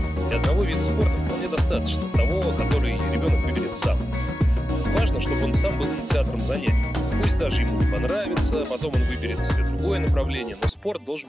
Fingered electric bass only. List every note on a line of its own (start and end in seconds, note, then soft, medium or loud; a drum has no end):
0.00 0.28 D#2 loud
0.32 0.70 A#1 loud
0.73 1.13 D#2 medium
1.17 1.27 D#2 loud
1.45 muted fingered electric bass stroke soft
1.58 1.98 D#2 loud
2.14 2.54 D#2 loud
2.58 2.96 A#1 loud
2.99 3.39 D#2 loud
3.43 3.54 D#2 loud
3.72 muted fingered electric bass stroke soft
3.84 4.24 B1 loud
4.41 4.81 B1 loud
4.85 5.22 F#1 loud
5.26 5.66 B1 medium
5.70 5.80 B1 loud
5.98 muted fingered electric bass stroke soft
6.11 6.51 B1 loud
6.67 7.07 B1 loud
7.11 7.49 F#1 loud
7.52 7.92 B1 loud
7.96 8.07 B1 loud
8.24 muted fingered electric bass stroke soft
8.37 8.50 F#1 loud
8.94 9.34 D#2 medium
9.38 9.75 A#1 loud
9.79 10.19 D#2 medium
10.23 10.33 D#2 medium
10.51 muted fingered electric bass stroke soft
10.63 10.69 D#2 loud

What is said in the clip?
И одного вида спорта вполне достаточно, того, который ребенок выберет сам. Важно, чтобы он сам был инициатором занятий. Пусть даже ему не понравится, а потом он выберет себе другое направление, но спорт должен